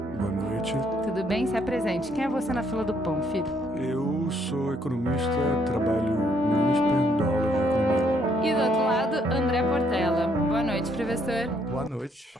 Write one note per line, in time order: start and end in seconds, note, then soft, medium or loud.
0.00 0.16 E2 medium
0.00 0.22 B2 soft
0.00 0.22 E3 soft
0.00 0.02 B3 medium
0.00 0.20 B3 soft
0.00 0.12 E4 medium
0.19 1.27 C2 medium
0.19 1.26 A3 medium
0.37 0.66 C3 soft
0.56 0.85 E3 soft
0.74 1.04 A3 soft
0.91 1.22 E4 medium
1.11 1.30 A3 soft
1.29 2.47 C2 soft
1.29 1.68 F#4 medium
1.47 1.80 C3 soft
1.68 2.00 F#3 soft
1.68 2.09 E4 medium
1.88 2.21 A3 soft
2.07 2.50 D4 medium
2.07 2.42 E4 soft
2.29 2.50 A3 soft
2.49 5.00 B1 medium
2.49 4.61 D#4 medium
2.73 3.08 F#2 soft
2.96 3.30 F#3 soft
3.16 3.50 B3 soft
3.39 3.72 D#4 soft
3.62 3.94 B3 soft
3.83 4.15 F#3 soft
4.05 4.37 F#2 soft
4.25 4.58 F#3 soft
4.48 4.80 B3 soft
4.67 4.98 D#4 soft
4.86 5.05 F#3 soft
5.06 5.41 E2 medium
5.06 5.81 B3 loud
5.44 5.77 G3 soft
5.44 5.77 B3 soft
5.44 5.77 E4 medium
5.79 6.12 G3 medium
5.79 6.13 B3 medium
5.79 6.18 E4 medium
5.79 6.13 E4 medium
6.16 6.49 G3 soft
6.16 6.49 B3 soft
6.16 7.22 D4 loud
6.16 6.49 E4 medium
6.51 6.82 G3 medium
6.51 6.82 B3 medium
6.51 6.82 E4 medium
6.85 7.16 G3 soft
6.85 7.16 B3 medium
6.85 7.16 E4 medium
7.20 7.52 E2 medium
7.20 8.24 C4 loud
7.53 7.84 F#3 soft
7.53 7.85 A3 medium
7.53 7.85 D#4 medium
7.89 8.19 F#3 medium
7.89 8.19 A3 medium
7.89 8.20 D#4 medium
8.23 8.53 F#3 medium
8.23 9.25 A3 loud
8.23 8.53 A3 medium
8.23 8.53 D#4 medium
8.55 8.86 F#3 medium
8.55 8.86 A3 medium
8.55 8.86 D#4 medium
8.90 9.21 F#3 medium
8.90 9.21 A3 medium
8.90 9.21 D#4 medium
9.25 9.60 E2 medium
9.25 10.00 B3 loud
9.61 9.94 E3 soft
9.61 9.94 G3 soft
9.61 9.94 E4 medium
9.98 10.31 E3 medium
9.98 10.31 G3 medium
9.98 10.35 E4 loud
9.98 10.32 E4 medium
10.34 10.70 A1 medium
10.34 10.71 D4 medium
10.69 11.05 E3 soft
10.69 11.05 G3 soft
10.69 10.81 C4 medium
10.69 11.05 E4 medium
10.79 10.88 D4 medium
10.86 10.99 C4 medium
10.97 11.07 D4 medium
11.05 11.43 E3 soft
11.05 11.43 G3 soft
11.05 11.14 C4 medium
11.10 11.22 D4 medium
11.10 11.44 E4 soft
11.21 11.46 C4 medium
11.46 11.85 B1 medium
11.46 11.55 B3 medium
11.54 11.64 A3 medium
11.62 11.88 B3 medium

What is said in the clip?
Boa noite. Tudo bem? Se apresente. Quem é você na fila do pão, Firpo? Eu sou economista, trabalho no INSPER, dou aula de economia lá. E do outro lado, André Portela. Boa noite, professor. Boa noite.